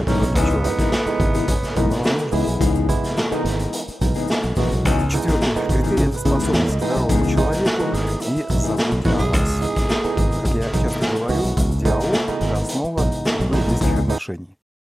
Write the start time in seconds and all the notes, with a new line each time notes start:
0.07 A#1 E3 G#3 B3 C#4 D#4 A#4, kick, snare, open hi-hat, shaker
0.22 B1, muted clean electric guitar stroke, closed hi-hat, shaker
0.35 C#2 E3 B3 D#4 G#4, kick, closed hi-hat, shaker
0.50 closed hi-hat, shaker
0.64 E3 G#3 B3 D#4, muted clean electric guitar stroke, closed hi-hat, shaker
0.79 E3 B3 D#4 A#4, kick, snare, closed hi-hat, shaker
0.92 muted clean electric guitar stroke, snare, shaker
1.06 E3 G#3 B3 D#4, muted fingered electric bass stroke, muted clean electric guitar stroke, closed hi-hat, shaker
1.20 G#1 E5, kick, closed hi-hat
1.34 E3 B3 D#4 G#4, closed hi-hat, shaker
1.48 C#5, muted clean electric guitar stroke, kick, closed hi-hat, shaker
1.63 muted fingered electric bass stroke, snare, closed hi-hat, shaker
1.75 B1 E3 G#3 B3 D#4 A#4, kick, closed hi-hat, shaker
1.91 muted clean electric guitar stroke, snare, closed hi-hat, shaker
2.04 B4, muted clean electric guitar stroke, snare, shaker
2.18 closed hi-hat, shaker
2.32 C#2 E3 G#3 B3 D#4 E4 G#4, open hi-hat, shaker
2.46 B1, muted clean electric guitar stroke, closed hi-hat, shaker
2.59 C#2 E3 B3 D#4 G#4, kick, closed hi-hat, shaker
2.75 shaker
2.88 E3 G#3 B3 E4, kick, closed hi-hat, shaker
3.02 muted clean electric guitar stroke, snare, closed hi-hat, shaker
3.15 muted clean electric guitar stroke, snare, shaker
3.31 E3 G#3 B3 D#4 A#4, muted fingered electric bass stroke, closed hi-hat, shaker
3.45 G#1, muted clean electric guitar stroke, snare, closed hi-hat
3.59 muted clean electric guitar stroke, closed hi-hat, shaker
3.72 muted clean electric guitar stroke, closed hi-hat, shaker
3.87 muted clean electric guitar stroke, muted fingered electric bass stroke, closed hi-hat, shaker
4.01 B1 E3 G#3 B3 D#4, kick, closed hi-hat, shaker
4.14 E3 B3 D#4 G#4, closed hi-hat, shaker
4.28 muted clean electric guitar stroke, snare, shaker
4.43 B1, closed hi-hat, shaker
4.56 A#1 E3 G#3 B3 D#4 F#4 A#4, kick, snare, open hi-hat, shaker
4.71 B1, muted clean electric guitar stroke, closed hi-hat, shaker
4.85 C#2 E3 B3 D#4 G#4, kick, closed hi-hat, shaker
4.99 closed hi-hat, shaker
5.12 E3 G#3 B3 D#4, muted clean electric guitar stroke, closed hi-hat, shaker
5.27 E3 B3 D#4 A#4, kick, snare, closed hi-hat, shaker
5.40 muted clean electric guitar stroke, snare, shaker
5.55 E3 G#3 B3 D#4, muted clean electric guitar stroke, muted fingered electric bass stroke, shaker
5.69 G#1 F#4, kick, closed hi-hat, shaker
5.83 E3 B3 D#4 G#4, closed hi-hat, shaker
5.97 C#3 G#4, kick, closed hi-hat, shaker
6.11 muted clean electric guitar stroke, closed hi-hat, shaker
6.16 B4
6.25 C#3 E3 G#3 B3 D#4 E4 A#4, kick, closed hi-hat, shaker
6.35 B4
6.39 C#2 E3 B3 D#4 G#4, snare, closed hi-hat, shaker
6.53 E2 C#5, muted clean electric guitar stroke, snare, shaker
6.68 C#2, closed hi-hat, shaker
6.72 D#5
6.80 E3 G#3 B3 D#4 G#4, open hi-hat, shaker
6.91 E5
6.96 B1, muted clean electric guitar stroke, closed hi-hat, shaker
7.09 C#2 E3 B3 D#4 G#4, kick, closed hi-hat, shaker
7.24 closed hi-hat, shaker
7.37 E3 G#3 B3 D#4, kick, closed hi-hat, shaker
7.52 muted clean electric guitar stroke, snare, closed hi-hat, shaker
7.65 F#4, muted clean electric guitar stroke, snare, shaker
7.79 E3 G#3 B3 D#4 A#4, muted fingered electric bass stroke, closed hi-hat, shaker
7.93 G#1 G#4, muted clean electric guitar stroke, snare, closed hi-hat
8.07 muted clean electric guitar stroke, closed hi-hat, shaker
8.20 E4, muted clean electric guitar stroke, closed hi-hat, shaker
8.36 muted clean electric guitar stroke, muted fingered electric bass stroke, closed hi-hat, shaker
8.48 B1 E3 G#3 B3 D#4, kick, closed hi-hat, shaker
8.63 E3 B3 D#4 G#4, closed hi-hat, shaker
8.76 muted clean electric guitar stroke, snare, shaker
8.91 B1, closed hi-hat, shaker
9.04 A#1 E3 G#3 B3 D#4 E4 F#4 A#4, kick, snare, open hi-hat, shaker
9.19 B1 G#4, muted clean electric guitar stroke, closed hi-hat, shaker
9.33 C#2, kick, closed hi-hat, shaker
9.47 closed hi-hat, shaker
9.61 E3 G#3 B3 D#4, closed hi-hat, shaker
9.76 kick, snare, closed hi-hat, shaker
9.89 snare, shaker
10.04 E3 G#3 B3 D#4, muted fingered electric bass stroke, closed hi-hat, shaker
10.17 G#1, kick, closed hi-hat
10.31 closed hi-hat, shaker
10.45 kick, closed hi-hat, shaker
10.60 muted fingered electric bass stroke, snare, closed hi-hat, shaker
10.73 B1 E3 G#3 B3 D#4, kick, closed hi-hat, shaker
10.88 snare, closed hi-hat, shaker
11.01 snare, shaker
11.16 closed hi-hat, shaker
11.28 C#2 E3 G#3 B3 F#4, open hi-hat, shaker
11.44 B1, closed hi-hat, shaker
11.57 C#2, kick, closed hi-hat, shaker
11.72 closed hi-hat, shaker
11.85 E3 G#3 B3 D#4, kick, closed hi-hat, shaker
12.00 snare, closed hi-hat, shaker
12.13 snare, shaker
12.28 E3 G#3 B3 D#4, muted fingered electric bass stroke, closed hi-hat, shaker
12.41 G#1, snare, closed hi-hat
12.55 closed hi-hat, shaker
12.69 closed hi-hat, shaker
12.84 muted fingered electric bass stroke, shaker
12.97 B1 E3 G#3 B3 D#4, kick, closed hi-hat, shaker
13.12 closed hi-hat, shaker
13.25 snare, shaker
13.40 B1, closed hi-hat, shaker
13.53 A#1 E3 G#3 B3 D#4, kick, snare, open hi-hat, shaker
13.68 B1, closed hi-hat, shaker
13.80 C#2 E3 B3 D#4 G#4, kick, closed hi-hat, shaker
13.96 closed hi-hat, shaker
14.09 E3 G#3 B3 D#4, muted clean electric guitar stroke, closed hi-hat, shaker